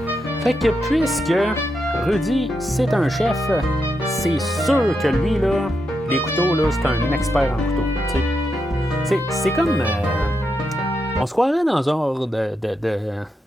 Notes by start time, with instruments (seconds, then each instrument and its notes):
Already playing: upright bass D#2, grand piano A#2 A#3 A#4
0.06 trumpet section D#5 D#6
0.24 grand piano D#3 D4 D#4, trumpet section D5 D6
0.61 upright bass A#1, grand piano A#2 A#3 A#4, trumpet section A#4 A#5
0.81 trumpet section C5 C6
1.00 grand piano D#3 D4 D#4, trumpet section A#4 A#5
1.18 upright bass D2
1.37 grand piano F3 F4 G#4, trumpet section C5 C6
1.56 grand piano D3 D4 D5, trumpet section D5 D6
1.75 trumpet section F5
1.94 grand piano F3 F4 G#4
2.11 upright bass G1, grand piano D3 D4 D5
2.49 grand piano F3 F4 G4
2.68 upright bass C2
2.87 grand piano D#3 D#4 D#5
3.08 trumpet section F5
3.25 grand piano G3 G4 A#4, trumpet section D#5 D#6
3.62 upright bass C2, grand piano D#3 D#4 D#5, trumpet section C5 C6
3.82 trumpet section D#5 D#6
4.00 grand piano G3 G4 A#4, trumpet section D5 D6
4.18 upright bass F2
4.38 grand piano G#3 G#4 C5, trumpet section D#5 D#6
4.57 grand piano D#3 D#4 D#5, trumpet section F5
4.77 trumpet section G#4 G#5
4.95 grand piano G#3 G#4 C5
5.13 upright bass A#1, grand piano A#2 A#3 A#4
5.50 upright bass D2, grand piano D3 D4 F4
5.69 upright bass D#2
5.88 grand piano A#2 A#3 A#4
6.08 trumpet section D#5 D#6
6.26 grand piano D#3 D4 D#4, trumpet section D5 D6
6.63 upright bass A#1, grand piano A#2 A#3 A#4, trumpet section A#4 A#5
6.82 trumpet section D5 D6
7.01 grand piano D#3 D4 D#4, trumpet section C5 C6
7.20 upright bass G1
7.39 grand piano F3 F4 G4, trumpet section A#4 A#5
7.58 grand piano D3 D4 D5, trumpet section B4 B5
7.96 grand piano F3 F4 G4
8.14 upright bass D2, grand piano D3 D4 D5
8.53 grand piano F3 F4 G4
8.71 upright bass C2, trumpet section B4 B5
8.90 grand piano D#3 D#4 D#5
9.09 trumpet section C5 C6
9.28 grand piano G3 G4 A#4, trumpet section D#5 D#6
9.65 upright bass F2, grand piano G#3 G#4 C5, trumpet section D#5 D#6
9.84 trumpet section D5 D6
10.03 grand piano D#3 D#4 D#5, trumpet section C5 C6
10.21 upright bass C2, grand piano G#3 G#4 C5
10.41 trumpet section A#4 A#5
10.59 grand piano D#3 D#4 D#5
10.78 grand piano G3 G4 A#4
11.15 upright bass F2, grand piano G#3 G#4 C5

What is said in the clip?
Fait que puisque Rudy, c'est un chef, c'est sûr que lui, là, les couteaux, là, c'est un expert en couteaux. là. C'est, c'est comme. euh, on se croirait dans un genre de, de-